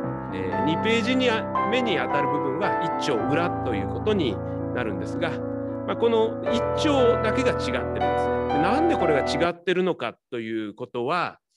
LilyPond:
\new Staff \with { instrumentName = "Grand piano" } { \time 6/8 \key e \minor \tempo 4. = 38 << { r8 <a' e'' a''>4 <c'' g'' c'''>8 <b' fis'' b''>8 <a' e'' a''>8 | <g' d'' g''>4. r4. | <a' b' d''>8 <a' b' e''>4 <b' d'' fis''>8 g''8 e''8 | } \\ { c,16 g,16 g16 c'16 d'16 e'16 g'16 e'16 g'16 e'16 d'16 c'16 | a,,16 e,16 a16 b16 cis'16 e'16 cis'16 b16 cis'16 e'16 cis'16 b16 | e,,16 b,,16 a16 b16 d'16 fis'16 d'16 b16 d'16 fis'16 d'16 b16 | } >> }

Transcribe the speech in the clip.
え2ページに 目にあたる部分は1丁裏ということに なるんですが、まあ、この1丁だけが違ってるんですね。でなんでこれが違ってるのかということは